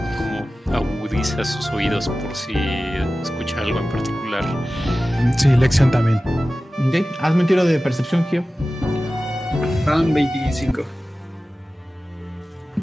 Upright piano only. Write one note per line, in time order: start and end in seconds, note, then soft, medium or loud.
0.00 0.16 A1 medium
0.00 0.16 A2 medium
0.00 0.16 D3 medium
0.00 0.16 F3 medium
0.00 0.16 A3 soft
0.00 0.16 F4 medium
0.19 0.39 A1 medium
0.19 0.39 A2 medium
0.19 0.39 C#3 medium
0.19 0.39 E3 medium
0.19 0.39 A3 medium
0.19 0.39 E4 medium
0.67 0.87 E1 medium
0.67 0.87 E2 medium
0.67 0.87 C#3 medium
0.67 0.87 E3 medium
0.67 0.87 A3 medium
0.67 0.87 E4 medium
1.14 1.81 D2 medium
1.14 1.81 D3 medium
1.14 1.80 F3 medium
1.14 1.81 A3 medium
1.14 1.82 F4 medium
1.85 2.04 A1 medium
1.85 2.04 A2 medium
1.85 2.04 D3 medium
1.85 2.04 F3 medium
1.85 2.04 A3 medium
1.85 2.04 F4 medium
2.06 2.27 G1 medium
2.06 2.27 G2 medium
2.06 2.26 D3 medium
2.06 2.26 A3 medium
2.06 2.27 B3 medium
2.06 2.27 G4 medium
2.55 2.74 D2 medium
2.55 2.74 D3 medium
2.55 2.74 A3 medium
2.55 2.74 B3 medium
2.55 2.74 G4 medium
2.82 2.88 C#2 soft
2.89 2.95 D2 soft
2.95 3.00 D#2 medium
2.99 3.67 E2 medium
2.99 3.00 E3 medium
2.99 3.67 E3 medium
2.99 3.66 G3 medium
2.99 3.67 A#3 medium
2.99 3.68 G4 medium
3.70 3.90 A#1 medium
3.70 3.90 A#2 medium
3.70 3.89 E3 medium
3.70 3.90 G3 medium
3.70 3.90 A#3 medium
3.70 3.90 G4 medium
3.93 4.13 A1 medium
3.93 4.13 A2 medium
3.93 4.13 C#3 medium
3.93 4.13 E3 medium
3.93 4.13 A3 medium
3.93 4.13 E4 medium
4.40 4.59 E1 medium
4.40 4.59 E2 medium
4.40 4.59 C#3 medium
4.40 4.59 E3 medium
4.40 4.59 A3 medium
4.40 4.60 E4 medium
4.69 4.75 G1 soft
4.76 4.81 G#1 medium
4.83 4.87 A1 medium
4.83 5.51 D3 medium
4.83 5.52 F3 medium
4.87 5.52 A#1 medium
4.87 5.52 A#2 medium
4.87 5.53 A#3 medium
4.87 5.53 F4 medium
5.56 5.76 F1 medium
5.56 5.75 F2 medium
5.56 5.75 D3 medium
5.56 5.75 F3 medium
5.56 5.76 A#3 medium
5.56 5.76 F4 medium
5.80 5.99 A1 medium
5.80 5.99 A2 medium
5.80 5.99 C#3 medium
5.80 5.99 E3 medium
5.80 5.99 A3 medium
5.80 5.99 E4 medium
6.25 6.45 E1 medium
6.25 6.45 E2 medium
6.25 6.45 C#3 medium
6.25 6.45 E3 medium
6.25 6.45 A3 medium
6.25 6.45 E4 medium
8.60 8.79 D2 soft
8.60 8.79 D3 soft
8.60 8.79 F#3 soft
8.60 8.79 A3 soft
8.60 8.79 F#4 soft
8.81 9.49 A1 medium
8.81 9.49 A2 medium
8.81 9.48 D3 medium
8.81 9.49 F#3 medium
8.81 9.50 A3 medium
8.81 9.50 F#4 medium
9.53 9.72 D2 medium
9.53 9.72 D3 medium
9.53 9.72 F#3 medium
9.53 9.73 A3 medium
9.53 9.72 F#4 medium
9.99 10.19 A1 medium
9.99 10.19 A2 medium
9.99 10.19 D3 medium
9.99 10.19 F#3 soft
9.99 10.19 A3 soft
9.99 10.19 F#4 medium
10.45 10.65 D2 medium
10.45 10.65 D3 soft
10.45 10.65 F#3 soft
10.45 10.65 B3 soft
10.45 10.65 F#4 soft
10.68 10.71 D3 medium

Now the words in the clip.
como agudiza sus oídos por si escucha algo en particular. Sí, Lexion también. Ok, Hazme un tiro de percepción, Gio. Ran 25.